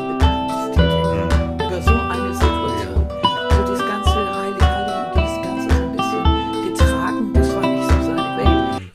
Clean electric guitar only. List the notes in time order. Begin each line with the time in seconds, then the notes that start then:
Already playing: G4
0.23 A4
0.79 B4
1.60 A4
1.88 G4
2.43 E4
3.25 B4
3.80 G4
4.07 G4
4.63 F#4
5.18 E4
5.99 G4
6.25 A4
6.80 C5
7.64 E4
8.18 G4
8.46 G4